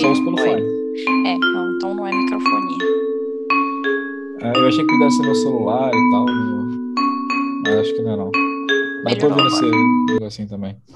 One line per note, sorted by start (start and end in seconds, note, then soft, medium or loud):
0.04 0.29 C4 medium
0.38 0.87 A4 medium
1.07 1.32 C4 medium
1.42 1.92 F4 medium
2.12 2.37 C4 medium
2.46 2.71 C#4 medium
2.80 3.30 A4 medium
3.50 3.75 C#4 medium
3.84 4.34 G#4 medium
4.55 4.79 D#4 medium
4.89 5.14 B3 medium
5.23 5.73 A4 medium
5.93 6.18 B3 medium
6.28 6.77 F#4 medium
6.97 7.21 C#4 medium
7.30 7.55 C#4 medium
7.65 8.15 A4 medium
8.34 8.59 C#4 medium
8.69 9.18 G#4 medium
9.39 9.63 D#4 medium
9.73 9.98 B3 medium
10.08 10.18 A4 medium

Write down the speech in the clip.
só ouço pelo Oi? fone. É, não, então não é microfonia. É, eu achei que pudesse ser meu celular e tal, no- mas acho que não é não. Mas eu tô ouvindo esse negocinho também.